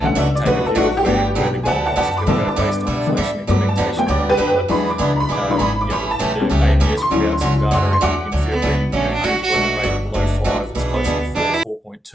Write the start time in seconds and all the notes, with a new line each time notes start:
Already playing: B1
0.03 D3 A3 C#4 F#5
0.15 C#2 B2 F#3 A3 D4 F#4 E5
0.35 D5
0.45 B1 B2 D3 F#3 A3 C#4 D4 F#4 B4
0.65 A4, muted upright bass stroke
0.75 A1 B2 F#3 A3 D4 F#4
0.97 G4
1.05 G1 D3 F#3 A3 B3 D4 F#4 G4
1.35 B1 D3 F#3 B3 D4 G4
1.63 D2 D3 F#3 B3 D4 G4 F#5 G#5
1.68 A5
1.86 F#5 A5
1.96 F#2 D3 F#3 B3 D4 G4 F#5 A5
2.17 B5 D6
2.27 A2 D3 G3 B3 D4 E4 A4 A5 D6
2.46 A5 D6, muted upright bass stroke
2.56 G2 D3 G3 D4 E4 A4 D6
2.87 B2 D3 G3 D4 E4 A4
3.07 D3 G3 B3
3.17 A2 D3 G3 D4 E4 A4
3.47 G2 D3 F#3 A3 B3 D4 G4 D6
3.69 A5
3.77 E2 D3 F#3 B3 D4 G4
3.97 F#3 A3 B3 G5
4.06 D2 D3 F#3 B3 D4 G4 C#5
4.10 D5
4.29 G4 B4
4.37 F#2 D3 F#3 B3 D4 G4
4.68 E2 E3 F#3 G#3 B3 D4 G#4 B5
4.90 D6
4.98 C#2 E3 B3 D4 G#4 B5
5.16 A#5
5.20 B5
5.29 B1 E3 B3 D4 G#4 D6
5.49 F#3 G#3 D4 B5
5.57 G#1 E3 B3 D4 G#4 A#5
5.61 B5
5.81 D6
5.90 A1 C#3 E3 A3 C#4 G4 B5
6.11 A5
6.19 B1 C#3 E3 A3 C#4 G4
6.39 G3 B3 C#4
6.50 C#2 C#3 E3 A3 C#4 G4
6.80 E2 C#3 E3 A3 C#4 G4
6.97 B5
7.02 C6
7.10 D2 D3 F#3 A3 C#4 E4 F#4
7.32 C6
7.41 C#2 D3 F#3 A3 C#4 F#4 C6
7.71 F#2 D3 F#3 A3 C#4 F#4 C6
7.93 C6
8.01 E2 D3 F#3 A3 C#4 F#4 F#5 D6
8.32 D2 D3 F#3 A3 C#4 F#4
8.52 B3
8.62 C#2 D3 F#3 A3 C#4 F#4
8.92 A#1 D3 F#3 A3 C#4 F#4
9.13 D4
9.23 A1 D3 F#3 A3 C#4 F#4
9.43 F#4
9.53 B1 B2 F#3 A3 D4 F#4
9.83 G1 B2 F#3 A3 D4 F#4
10.14 F#1 B2 F#3 A3 D4 F#4
10.44 A1 B2 F#3 A3 D4 F#4
10.75 B1 B2 E3 B3 D4 G#4
10.93 B3
11.04 D2 B2 E3 B3 D4 G#4
11.35 E2 B2 E3 B3 D4 G#4
11.54 E4